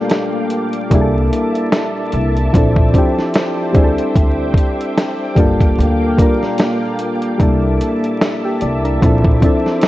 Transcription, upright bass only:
0.91 C2
2.13 C2
2.54 A#1
3.75 D2
4.16 D2
5.37 G1
5.79 D2
7.40 C2
8.62 C2
9.03 A#1

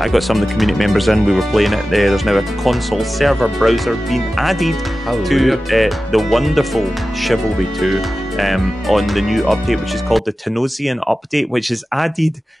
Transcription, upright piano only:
Already playing: A3
0.08 F#3
0.35 D4
0.62 F#3
0.89 F#4
1.15 D4
1.41 D5
1.68 F#3
1.94 D4
2.21 E3
2.47 A3
2.74 E3
3.00 C#4
3.27 A3
3.53 F#4
3.80 E3
4.06 A3
4.33 E3
4.59 B3
4.86 E3
5.12 C#4
5.39 B3
5.65 E3
5.92 C#4
6.18 E3
6.45 E3
6.72 A3
6.98 E3
7.25 C#4
7.51 A3
7.78 F#4
8.05 E3
8.32 A3
8.58 F#3
8.84 D4
9.11 F#3
9.38 F#4
9.64 D4
9.91 D5

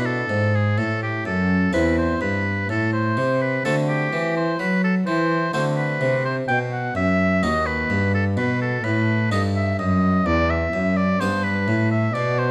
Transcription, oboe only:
0.06 A4
0.55 G#4
0.78 A4
1.03 G4
1.26 A4
1.74 B4
1.98 C5
2.21 B4
2.70 A4
2.93 C5
3.41 B4
3.65 A4
3.88 G4
4.37 C5
4.60 B4
4.84 A4
5.07 C5
5.53 C5
5.77 B4
6.25 C5
6.48 G5
6.72 F#5
6.96 E5
7.43 D#5
7.66 B4
8.14 A4
8.37 B4
8.62 A4
8.84 B4
9.31 D#5
9.56 E5
9.79 D#5
10.26 D5
10.50 E5
10.97 D5
11.20 C5
11.44 B4
11.91 E5
12.14 D5
12.39 C5

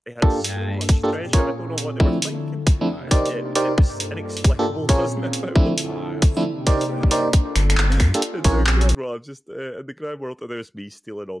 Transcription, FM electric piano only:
0.22 A#3 D4 F4 G4 A4
1.03 A#3 D4 F4 G4 A4
1.33 C#4 F4 G#4 A#4 C#5
2.00 F3 A3 C4 D4 E4
2.81 F3 A3 C4 D4 E4
3.11 D#4 G4 A#4 C5 D5
3.56 D#4 G4 A#4 C5 D5
4.59 A#3 D4 F4 G4 A4
4.89 C#4 F4 G#4 A#4 C#5
5.55 F3 A3 C4 D4 E4
6.37 F3 A3 C4 D4 E4
6.67 D#4 G4 A#4 C5 D5
7.11 D#4 G4 A#4 C5 D5
8.15 A#3 D4 F4 G4 A4
8.45 C#4 F4 G#4 A#4 C#5

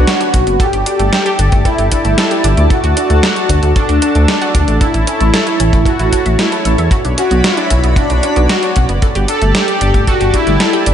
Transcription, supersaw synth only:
Already playing: F#4
0.60 G4
1.65 E4
1.92 E4
2.71 F#4
3.76 D4
4.02 D4
4.81 E4
5.86 F#4
6.39 E4
7.18 F#4
7.44 E4
7.97 D4
8.50 F#4
9.29 A4
9.55 G4
10.07 F#4
10.34 E4

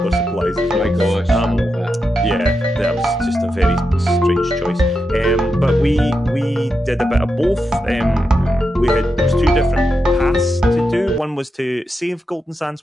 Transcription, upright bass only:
0.11 F2
0.41 F1
0.85 F2
1.29 A#1
1.58 A#2
2.03 A#1
2.46 A#2
2.75 A#1
3.20 F2
3.63 F1
3.91 F2
4.36 F1
4.80 F2
5.09 F1
5.53 C2
5.96 A#1
6.25 A#2
6.70 A#1
7.14 A#2
7.44 A1
7.73 G1
8.01 F1
8.31 F1
8.75 F1
9.18 F1
10.20 F1
10.35 F2
10.63 A#1
11.07 A#1

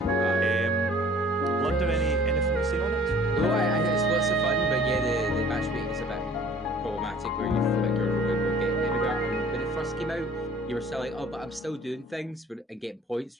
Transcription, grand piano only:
0.04 A#3 C#4 F4 F#4
0.09 G#4
1.41 C#4 F4
3.38 G#3 C#4 D#4
3.42 F4 C5
5.28 C#4 D#4 A#4
5.85 C#5
6.10 D#5
6.34 F5
6.65 G#5
6.98 A#5
7.25 C6
7.40 A#2
7.45 F3
7.50 G#3
7.55 C#4
7.59 D#4
7.64 C5
8.75 D#5
8.83 G#5
8.92 C6
9.01 D#6
9.11 G#6
9.21 C7
9.33 D#7

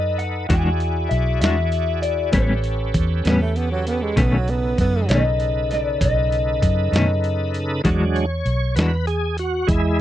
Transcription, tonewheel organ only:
Already playing: D#4 A4 B4
0.50 E4 F#4 G#4 D5
2.33 C#4 G4 A4 B4
4.18 C#3 D#4 A4 B4
7.85 F#3 G#3 D4
8.16 C#5
8.76 B4
9.07 G#4
9.39 F#4
9.67 G#3 E4

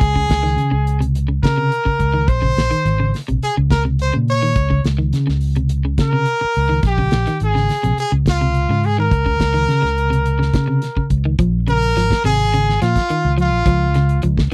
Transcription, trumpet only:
Already playing: G#4
1.43 A#4
2.28 C5
3.43 G#4
3.71 A#4
4.01 C5
4.30 C#5
6.01 A#4
6.87 G4
7.44 G#4
8.00 G#4
8.29 F4
8.85 G#4
9.00 A#4
11.69 A#4
12.25 G#4
12.82 F4
13.40 F4

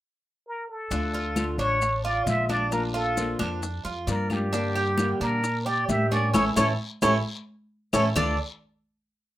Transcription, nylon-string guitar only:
0.91 D3 A3 D4 F4
1.36 D3 A3 D4 F4
1.81 muted nylon-string guitar stroke
2.26 D3 A3 D4 F4
2.49 A3 D4 F4
2.71 F3 A#3 D4 F4
3.17 F3 A#3 D4 F4
3.63 muted nylon-string guitar stroke
4.08 F3 A#3 D4 F4
4.30 A#3 D4 F4
4.53 D3 G3 A#3 D4 G4
4.99 D3 G3 A#3 D4 G4
5.44 muted nylon-string guitar stroke
5.89 G3 A#3 D4 G4
6.11 G3 A#3 D4 G4
6.34 E3 A3 C#4
6.57 E3 A3 C#4
7.02 E3 A3 C#4
7.93 E3 A3 C#4
8.16 D3 A3 D4 F4

